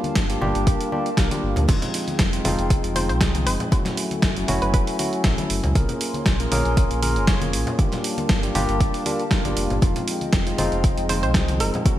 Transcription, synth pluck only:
2.96 C5
3.09 C5
3.47 C5
4.62 B4
4.74 B4
11.09 C5
11.23 C5
11.60 A#4

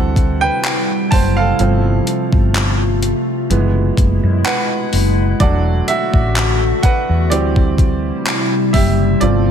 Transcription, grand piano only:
Already playing: E3 G3 C4 A4 F#5
0.41 B4 G5
1.11 C5 A5
1.37 A4 F5
1.60 F3 A3 C4
3.50 E3 G#3 B3
4.45 B4 F#5
5.40 F#3 A3 D4 F#4 D5
5.88 F#4 E5
6.83 B4 F#5
7.30 E3 G3 C4 G4 D5
8.73 G4 E5
9.21 F3 A3 C4 F4 D5

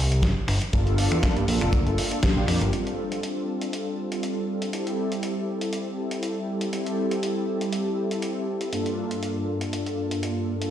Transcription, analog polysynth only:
0.72 A#3 D4 F4 A4
1.47 A#3 D4 F4 A4
2.23 A#3 D4 F4 G4
2.72 G3 C4 D4 F4 A4
4.72 G3 C4 E4 G4 A4
6.72 G3 C4 E4 G4 A4
8.72 G2 A#3 D4 F4 A4

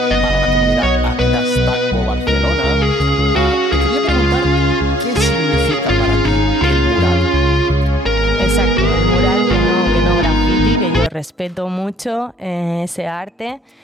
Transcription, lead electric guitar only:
Already playing: B4
0.11 D#5
0.83 C#5
1.19 B4
2.27 A#4
2.82 G#4
3.36 F#4
3.72 G#4
4.09 F4
5.17 A#4
5.71 G#4
5.89 F4
6.25 D#4
6.61 F4
8.06 A#4
8.78 G#4
9.50 F4
10.23 D#4
10.95 A#4

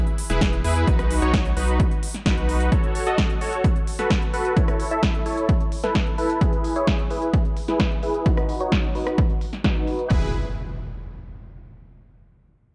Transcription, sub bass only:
0.30 E1
0.64 E2
0.87 B1
1.22 B1
1.57 B1
2.26 B1
2.37 B1
10.11 E1

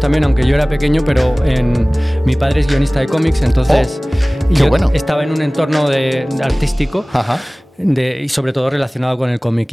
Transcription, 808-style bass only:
Already playing: A1
0.23 A1
0.42 D1
1.09 D2
1.28 F1
1.37 D1
1.75 D2
2.51 G1
3.27 G1
3.46 A1
4.12 A1
4.31 C#3
4.41 A1
4.60 A#1
4.79 A1
6.50 D1

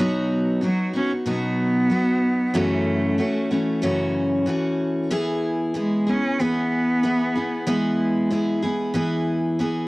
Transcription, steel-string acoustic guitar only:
Already playing: B2
0.00 F#3 B3 D#4 F#4
0.61 F#3 B3 D#4 F#4
0.93 B3 D#4 F#4
1.26 B2 F#3 B3 D#4 F#4
1.90 F#3 B3 D#4 F#4
2.54 F#2 C#3 E3 A3 C#4 F#4
3.18 E3 A3 C#4 F#4
3.51 E3 A3 C#4 F#4
3.82 F#2 C#3 E3 A3 C#4 F#4
4.46 E3 A3 C#4 F#4
5.10 E3 B3 E4 G#4
5.74 E3 B3 E4 G#4
6.07 B3 E4 G#4
6.40 E3 B3 E4 G#4
7.03 E3 B3 E4 G#4
7.35 B3 E4 G#4
7.67 E3 B3 E4 G#4
8.30 E3 B3 E4 G#4
8.62 B3 E4 G#4
8.94 E3 B3 E4 G#4
9.59 E3 B3 E4 G#4

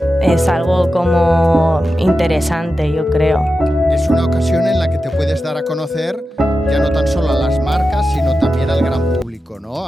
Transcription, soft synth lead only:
Already playing: C#5
0.29 B4
0.55 C#5
1.05 B4
2.85 A4
3.35 F#5
3.61 E5
4.11 E5
5.13 C#5
5.38 B4
5.89 B4
6.66 C#5
7.17 D5
7.42 E5
7.66 F#5
7.92 G#5
8.18 E5
8.69 C#5
8.95 B4

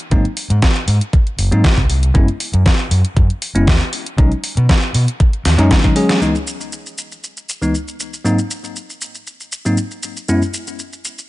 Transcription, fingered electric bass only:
0.12 G#1
0.50 G#2
0.88 G#2
1.38 F#1
1.52 G#2
1.77 C2
1.89 C2
2.15 F#1
2.54 F#2
2.91 F#2
3.16 F#2
3.55 F#1
3.67 D#2
4.18 B1
4.57 B2
4.94 B2
5.45 D#2
5.59 F#2

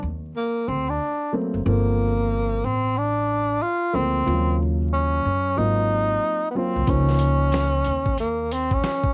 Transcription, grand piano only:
1.32 F#3 A3 A#3 C4
1.65 F3 A#3 C4 A4
3.93 F3 A3 A#3 C4
4.26 C#3 F3 A#3 F4
4.32 F#3
5.56 F#3 A#3 C4 F4
6.55 F#3 A#3 C4 F4
6.87 F3 A#3 D#4 C5

